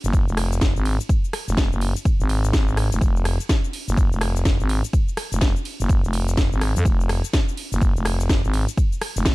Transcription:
0.04 0.26 F#1 loud
0.04 shaker medium
0.13 kick loud
0.13 ride medium
0.13 shaker medium
0.28 0.74 F1 loud
0.28 shaker soft
0.37 cross-stick medium
0.37 open hi-hat loud
0.37 ride medium
0.52 shaker medium
0.61 kick loud
0.61 snare loud
0.61 ride medium
0.61 shaker medium
0.76 0.98 G#1 medium
0.76 shaker soft
0.85 open hi-hat loud
0.85 ride medium
1.00 shaker medium
1.09 kick loud
1.09 ride medium
1.09 shaker medium
1.24 shaker soft
1.33 cross-stick medium
1.33 open hi-hat loud
1.33 ride medium
1.48 1.70 F1 loud
1.48 shaker medium
1.57 kick loud
1.57 snare loud
1.57 ride medium
1.57 shaker medium
1.72 1.94 F#1 medium
1.72 shaker soft
1.81 open hi-hat loud
1.81 ride medium
1.96 shaker medium
2.05 kick loud
2.05 ride medium
2.05 shaker medium
2.20 2.52 G#1 loud
2.20 shaker soft
2.29 open hi-hat loud
2.29 ride medium
2.44 shaker medium
2.53 2.90 G#1 medium
2.53 kick loud
2.53 snare loud
2.53 ride medium
2.53 shaker medium
2.68 shaker soft
2.77 cross-stick medium
2.77 open hi-hat medium
2.77 ride medium
2.92 3.00 F1 loud
2.92 shaker medium
3.01 3.38 F1 loud
3.01 kick loud
3.01 ride medium
3.01 shaker medium
3.16 shaker soft
3.25 cross-stick medium
3.25 open hi-hat loud
3.25 ride medium
3.40 shaker medium
3.49 kick loud
3.49 snare loud
3.49 ride medium
3.49 shaker medium
3.64 shaker soft
3.73 open hi-hat medium
3.73 ride medium
3.88 4.10 F#1 loud
3.88 shaker medium
3.97 kick loud
3.97 ride medium
3.97 shaker medium
4.12 4.58 F1 loud
4.12 shaker soft
4.21 cross-stick medium
4.21 open hi-hat loud
4.21 ride medium
4.36 shaker medium
4.45 kick loud
4.45 snare loud
4.45 ride medium
4.45 shaker medium
4.60 4.82 G#1 medium
4.60 shaker soft
4.69 open hi-hat medium
4.69 ride medium
4.84 shaker medium
4.93 kick loud
4.93 ride medium
4.93 shaker medium
5.08 shaker soft
5.17 cross-stick medium
5.17 open hi-hat loud
5.17 ride medium
5.32 5.54 F1 loud
5.32 shaker medium
5.41 kick loud
5.41 snare loud
5.41 ride medium
5.41 shaker medium
5.56 shaker soft
5.65 open hi-hat medium
5.65 ride medium
5.80 6.02 F#1 loud
5.80 shaker medium
5.89 kick loud
5.89 ride medium
5.89 shaker medium
6.04 6.50 F1 loud
6.04 shaker soft
6.13 open hi-hat loud
6.13 ride medium
6.28 shaker medium
6.37 kick loud
6.37 snare loud
6.37 ride medium
6.37 shaker medium
6.52 6.74 G#1 loud
6.52 shaker soft
6.61 cross-stick medium
6.61 open hi-hat medium
6.61 ride medium
6.76 6.84 F2 loud
6.76 shaker medium
6.85 7.22 F1 loud
6.85 kick loud
6.85 ride medium
6.85 shaker medium
7.00 shaker soft
7.09 cross-stick medium
7.09 open hi-hat loud
7.09 ride medium
7.24 shaker medium
7.33 kick loud
7.33 snare loud
7.33 ride medium
7.33 shaker medium
7.48 shaker soft
7.57 open hi-hat medium
7.57 ride medium
7.72 7.94 F#1 loud
7.72 shaker medium
7.81 kick loud
7.81 ride medium
7.81 shaker medium
7.96 8.42 F1 loud
7.96 shaker soft
8.05 cross-stick medium
8.05 open hi-hat loud
8.05 ride medium
8.20 shaker medium
8.29 kick loud
8.29 snare loud
8.29 ride medium
8.29 shaker medium
8.44 8.66 G#1 medium
8.44 shaker soft
8.54 open hi-hat medium
8.54 ride medium
8.68 shaker medium
8.77 kick loud
8.77 ride medium
8.77 shaker medium
8.93 shaker soft
9.01 cross-stick medium
9.01 open hi-hat loud
9.01 ride medium
9.16 9.34 F1 loud
9.16 shaker medium
9.25 kick loud
9.25 snare loud
9.25 ride medium
9.25 shaker medium

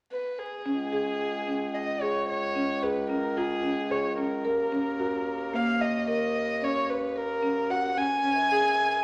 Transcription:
0.12 0.41 B4 medium
0.39 1.76 G#4 medium
0.66 4.42 C#2 medium
0.66 0.81 C#4 medium
0.93 1.24 G#4 medium
1.47 1.78 C#4 medium
1.75 2.03 D#5 medium
2.02 2.33 G#4 medium
2.02 2.28 C#5 medium
2.29 2.85 C#5 medium
2.55 2.71 C#4 medium
2.83 2.98 G#4 medium
2.83 3.10 B4 medium
3.10 3.25 C#4 medium
3.10 3.39 A#4 medium
3.37 3.52 F4 medium
3.37 3.93 G#4 medium
3.64 3.79 C#4 medium
3.90 4.06 G#4 medium
3.90 4.18 C#5 medium
4.18 4.33 C#4 medium
4.18 5.56 A#4 medium
4.45 8.08 D#2 medium
4.45 4.60 A#4 medium
4.72 4.88 C#4 medium
4.99 5.30 F#4 medium
5.54 5.85 A#3 medium
5.54 5.83 F5 medium
5.81 6.07 D#5 medium
6.07 6.38 A#4 medium
6.07 6.65 D#5 medium
6.62 6.93 C#4 medium
6.62 6.91 C#5 medium
6.90 7.18 B4 medium
7.16 7.31 A#4 medium
7.16 7.72 A#4 medium
7.43 7.58 C#4 medium
7.70 7.85 F#4 medium
7.70 8.00 F#5 medium
7.97 8.13 C#4 medium
7.97 9.03 G#5 medium
8.24 9.03 F#2 medium
8.24 8.39 C#4 medium
8.51 8.82 G#4 medium

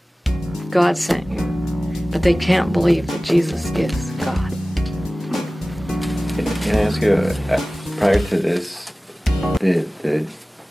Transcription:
0.26 0.40 B1 medium
0.26 1.37 D#3 medium
0.26 1.37 G#3 soft
0.26 1.38 C#4 medium
0.26 1.38 F#4 medium
0.26 kick medium
0.26 closed hi-hat medium
0.41 0.53 A#1 medium
0.41 closed hi-hat soft
0.54 0.80 G#2 medium
0.54 closed hi-hat medium
0.70 closed hi-hat soft
0.82 closed hi-hat medium
1.10 1.25 A#1 medium
1.10 closed hi-hat soft
1.25 1.38 B1 medium
1.38 1.53 B1 medium
1.38 2.23 E3 medium
1.38 2.23 A3 soft
1.38 2.23 D4 medium
1.38 2.24 F#4 medium
1.38 closed hi-hat medium
1.54 1.92 B1 medium
1.67 closed hi-hat soft
1.82 closed hi-hat soft
1.95 2.21 B1 medium
1.95 closed hi-hat medium
2.11 closed hi-hat soft
2.23 2.64 D#2 medium
2.23 3.61 D#3 medium
2.23 3.62 G#3 medium
2.23 3.62 C#4 soft
2.23 3.63 F#4 medium
2.23 kick medium
2.23 closed hi-hat medium
2.40 closed hi-hat soft
2.53 closed hi-hat medium
2.66 2.78 F#2 medium
2.79 3.05 C#2 medium
2.79 closed hi-hat medium
3.08 snare medium
3.08 closed hi-hat medium
3.23 muted fretless electric bass stroke soft
3.23 closed hi-hat soft
3.35 3.50 D#3 medium
3.35 closed hi-hat soft
3.52 3.63 D#2 medium
3.52 closed hi-hat soft
3.63 3.79 B1 medium
3.63 4.74 D#3 medium
3.63 4.75 G#3 soft
3.63 4.75 C#4 medium
3.63 4.75 F#4 medium
3.63 closed hi-hat medium
3.80 3.91 B2 medium
3.92 4.19 B2 medium
3.92 kick medium
3.92 closed hi-hat soft
4.09 snare soft
4.09 closed hi-hat soft
4.21 4.73 F#2 medium
4.21 snare medium
4.21 closed hi-hat medium
4.36 kick medium
4.36 closed hi-hat soft
4.49 open hi-hat medium
4.76 4.91 B1 medium
4.76 5.87 D#3 medium
4.76 5.87 G#3 soft
4.76 5.87 C#4 medium
4.76 5.88 F#4 medium
4.76 kick medium
4.76 closed hi-hat medium
4.92 5.04 A#1 medium
4.92 closed hi-hat soft
5.04 5.31 G#2 medium
5.04 closed hi-hat soft
5.20 closed hi-hat soft
5.33 snare medium
5.33 closed hi-hat medium
5.61 5.76 A#1 medium
5.61 closed hi-hat medium
5.76 5.88 B1 medium
5.88 6.04 B1 medium
5.88 6.74 E3 medium
5.88 6.74 A3 medium
5.88 6.74 D4 medium
5.88 6.73 F#4 medium
5.88 closed hi-hat medium
6.04 6.43 B1 medium
6.17 closed hi-hat medium
6.33 closed hi-hat soft
6.46 6.72 B1 medium
6.46 snare medium
6.46 closed hi-hat medium
6.61 closed hi-hat soft
6.73 7.15 D#2 medium
6.73 8.12 D#3 medium
6.73 8.12 G#3 soft
6.73 8.12 C#4 medium
6.73 8.12 F#4 medium
6.73 kick medium
6.73 open hi-hat medium
6.89 closed hi-hat soft
7.01 closed hi-hat medium
7.17 7.29 F#2 medium
7.29 7.56 C#2 medium
7.29 closed hi-hat medium
7.57 snare loud
7.57 closed hi-hat medium
7.74 muted fretless electric bass stroke soft
7.74 closed hi-hat soft
7.86 8.01 D#3 medium
7.86 closed hi-hat medium
8.01 8.13 F#2 medium
8.01 closed hi-hat soft
8.13 kick medium
8.13 crash medium
9.26 9.41 B1 medium
9.26 9.40 D#3 medium
9.26 9.40 G#3 medium
9.26 9.57 B3 medium
9.26 9.40 C#4 medium
9.26 9.57 D#4 medium
9.26 9.40 F#4 medium
9.26 9.57 A#4 medium
9.26 9.57 C#5 medium
9.26 kick loud
9.26 crash medium
9.42 9.54 B1 medium
9.42 9.57 D#3 medium
9.42 9.57 G#3 medium
9.42 9.57 C#4 medium
9.42 9.57 F#4 medium

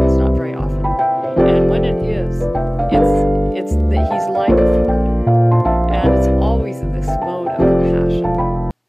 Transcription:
0.00 0.37 C2 loud
0.00 0.86 C3 medium
0.00 0.87 C4 medium
0.00 0.87 E4 medium
0.00 1.38 A#4 medium
0.00 0.20 B4 medium
0.00 0.21 D5 medium
0.59 0.93 G1 loud
0.84 0.97 G5 medium
0.84 0.97 B5 medium
0.99 1.22 E5 medium
0.99 1.21 G5 medium
1.23 1.60 C5 medium
1.23 1.60 E5 medium
1.36 1.93 F1 loud
1.36 2.77 F3 medium
1.36 2.78 C4 medium
1.36 2.78 G4 medium
1.36 2.78 A4 medium
1.36 2.16 D5 loud
2.01 2.13 E1 medium
2.15 2.49 F1 loud
2.40 2.53 B4 medium
2.40 2.53 D5 medium
2.54 2.88 F1 loud
2.54 2.78 E5 medium
2.54 2.77 G5 medium
2.79 3.16 D5 medium
2.79 2.93 F5 medium
2.91 3.49 G1 loud
2.91 3.98 G3 medium
2.91 3.98 D4 medium
2.91 3.98 A4 medium
2.91 3.01 A#4 medium
2.91 3.71 F5 medium
3.00 4.02 B4 medium
3.71 4.05 D2 loud
3.96 4.09 E5 medium
3.96 4.09 G5 medium
4.10 4.33 F5 medium
4.10 4.33 A5 medium
4.34 4.56 D5 medium
4.34 4.71 F5 medium
4.47 4.83 A#1 loud
4.47 5.89 A#3 medium
4.47 5.89 F4 medium
4.47 5.89 A4 medium
4.47 5.90 C5 medium
4.47 4.57 C#5 medium
4.57 4.91 D5 loud
4.87 5.22 A#1 medium
4.87 5.24 G5 medium
5.26 5.61 A#2 loud
5.26 5.63 F5 medium
5.51 5.63 A5 medium
5.51 5.65 C6 medium
5.65 5.99 A#1 medium
5.65 6.01 E5 medium
5.65 5.88 F5 medium
5.65 5.88 A5 medium
5.90 6.05 D5 medium
5.90 6.27 F5 medium
6.03 6.60 C2 loud
6.03 6.39 C3 medium
6.03 6.39 C4 medium
6.03 6.40 E4 medium
6.03 6.40 B4 medium
6.03 6.40 D5 medium
6.82 7.16 G1 medium
7.08 7.21 E5 medium
7.08 7.21 G5 medium
7.22 7.44 A5 medium
7.46 7.83 E5 soft
7.46 7.83 G5 medium
7.58 8.16 F1 loud
7.58 7.94 F3 medium
7.58 7.95 C4 medium
7.58 7.95 G4 medium
7.58 7.95 A4 medium
7.58 7.96 D5 loud
8.24 8.36 E1 medium
8.24 8.38 F5 medium
8.24 8.37 A5 medium
8.38 8.71 F1 medium
8.38 8.71 G5 medium
8.38 8.71 B5 medium

